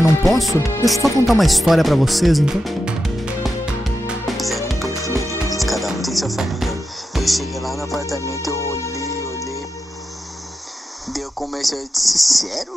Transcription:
Already playing: A#1 A#2 G#3 A#3 D4 F4 G4 A#4
0.08 clap, ride
0.25 G#3 A#3 D4 F4 G#4, snare, ride
0.48 G#3 A#3 D4 F4 G#4 A#4, clap, ride
0.65 kick, ride
0.77 G#3 A#3 D4 F4 A#4
0.88 snare, clap, ride
1.05 G#3 A#3 D4 F4 A#4, snare, ride
1.28 A#3 D4 G4, kick, clap, ride
1.45 D#2 D#3 G3 D4 D#4 F4 A#4, kick, ride
1.57 snare
1.68 clap, ride
1.85 G3 D4 D#4 F4 A#4, snare, ride
2.08 G3 D4 D#4 F4 A#4, clap, ride
2.25 kick, ride
2.36 G3 D4 D#4 F4 A#4
2.48 snare, clap, ride
2.65 G3 D4 D#4 F4 A#4 F5, snare
2.76 high tom
2.88 clap, mid tom
2.96 floor tom
3.05 A#1 A#2 G#3 A#3 D4 F4 A#4, kick, ride
3.17 snare
3.27 F4 G#4 C5, clap, ride
3.36 G#3 A#3 D4 F4 C5
3.45 kick, snare, ride
3.68 G#3 A#3 D4 F4 A#4, kick, clap, ride
3.85 G#3 A#3 D4 F4 A#4, kick, ride
4.10 snare, clap, ride
4.26 G#3 A#3 D4 F4 G#4 C5, snare, ride
4.52 clap, ride
4.59 D5
4.70 D#2 D#3 G3 D4 D#4 F4 G4 A#4 D#5, kick, ride
4.84 snare
4.96 clap, ride
5.06 G3 D4 D#4 F4 A#4
5.15 kick, snare, ride
5.41 G3 D4 D#4 F4 A#4, kick, clap, ride
5.62 G3 D4 D#4 F4 A#4, kick, snare
5.76 snare
5.89 clap, high tom
6.00 high tom
6.11 G3 D4 D#4 F4 G4
6.25 mid tom
6.39 clap, floor tom
6.51 floor tom
6.60 D#2 F3 D4 D#4 A#4, kick, snare, clap
6.64 G4
7.14 D#2 F3 D4 D#4 A#4, kick, clap, crash
7.18 G4

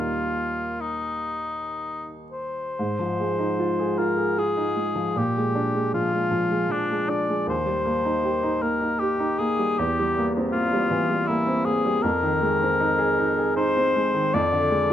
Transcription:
Already playing: D#2 G3 A#3 D#4 F4
0.81 D#4
2.32 C5
2.79 G#2
2.99 F3
3.20 G#3
3.39 D#4
3.59 F4
3.79 G#4
3.98 F4 A#4
4.17 G#4
4.38 F4 G#4
4.57 D#4
4.76 G#3
4.95 F3
5.16 A#2 G4
5.37 G#3
5.55 D4
5.74 G#3
5.94 F3 F4
6.12 G#3
6.31 F3
6.50 G#3
6.70 F3 D4
6.91 G#3
7.08 D4 D5
7.29 G#3
7.47 D#2 C5
7.66 G3
7.85 A#3
8.05 D#4
8.24 G4
8.43 D#4
8.61 A#3 A#4
8.81 D#4
8.99 G4
9.19 D#4
9.39 A#3 G#4
9.59 G3
9.78 E2 G4
9.99 G3
10.18 A#3
10.37 C4
10.52 A#3 F4
10.73 G3
10.91 E3
11.10 G3
11.27 A#3 E4
11.47 C4
11.65 A#3 G#4
11.85 G3
12.02 F2 A#4
12.22 D#3
12.42 G#3
12.62 C4
12.80 D#4
12.98 G#4
13.19 D#4
13.38 G#4
13.56 D#4 C5
13.77 C4
13.95 G#3
14.14 D#3
14.34 F2 D5
14.52 D3
14.70 G#3

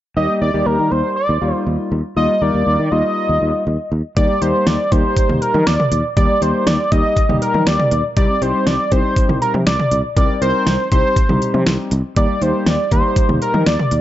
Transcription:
0.17 D#2 G3 A#3 D#4 G4 D#5
0.41 D#2 D5
0.54 D#2 G3 A#3 D#4 G4
0.66 D#2 A#4
0.79 D#3
0.91 D#2 C5
1.16 D5
1.29 D#2
1.42 D#2 G3 A#3 D#4 F4
1.67 D#2
1.92 D#2
2.16 D#2 G3 A#3 D#4 F4 D#5
2.42 D#2 G3 A#3 D#4 A#4 D5
2.54 D#2
2.67 D#2
2.79 D#3
2.91 D#2 G3 A#3 D#4 F4 D#5
3.29 D#2
3.42 D#2
3.67 D#2
3.92 D#2
4.16 D#2 G3 A#3 D#4 G4 D5, kick, closed hi-hat
4.41 D#2 G3 A#3 D#4 G4 C5, closed hi-hat
4.67 D#2 D5, snare, closed hi-hat
4.92 D#2 G3 A#3 D#4 G4 C5, kick, closed hi-hat
5.17 kick, closed hi-hat
5.29 D#2, mid tom
5.42 A#4, closed hi-hat
5.54 D#3, mid tom
5.66 D#2 D5, snare, closed hi-hat
5.80 mid tom
5.92 D#2, closed hi-hat
6.17 D#2 G3 A#3 D#4 G4 D5, kick, closed hi-hat
6.42 D#2 G3 A#3 D#4 G4 C5, closed hi-hat
6.67 D#2 D5, snare, closed hi-hat
6.92 D#2 G3 A#3 D#4 G4 D#5, kick, closed hi-hat
7.17 kick, closed hi-hat
7.29 D#2 G3 A#3 D#4 G4, mid tom
7.42 A#4, closed hi-hat
7.54 D#3, mid tom
7.67 D#2 D5, snare, closed hi-hat
7.79 mid tom
7.91 D#2, closed hi-hat
8.17 C2 G3 C4 D#4 G4 D5, kick, closed hi-hat
8.42 C2 G3 C4 D#4 G4 C5, closed hi-hat
8.67 C2 D5, snare, closed hi-hat
8.92 C2 G3 C4 D#4 G4 C5, kick, closed hi-hat
9.16 kick, closed hi-hat
9.29 C2, mid tom
9.42 A#4, closed hi-hat
9.54 C3, mid tom
9.67 C2 D5, snare, closed hi-hat
9.79 mid tom
9.91 C2, closed hi-hat
10.17 C2 G3 C4 D#4 A#4 D5, kick, closed hi-hat
10.41 C2 G3 C4 D#4 A#4 C5, closed hi-hat
10.67 C2, snare, closed hi-hat
10.92 C2 G3 C4 D#4 G4 C5, kick, closed hi-hat
11.16 kick, closed hi-hat
11.29 C2 G3 C4 D#4 G4, mid tom
11.42 closed hi-hat
11.54 C3, mid tom
11.67 C2, snare, closed hi-hat
11.91 C2, closed hi-hat
12.16 D#2 G3 A#3 D#4 G4 D5, kick, closed hi-hat
12.42 D#2 G3 A#3 D#4 G4 C5, closed hi-hat
12.66 D#2 D5, snare, closed hi-hat
12.91 D#2 G3 A#3 D#4 G4 C5, kick, closed hi-hat
13.16 kick, closed hi-hat
13.29 D#2, mid tom
13.42 A#4, closed hi-hat
13.54 D#3, mid tom
13.66 D#2 D5, snare, closed hi-hat
13.79 mid tom
13.91 D#2, closed hi-hat

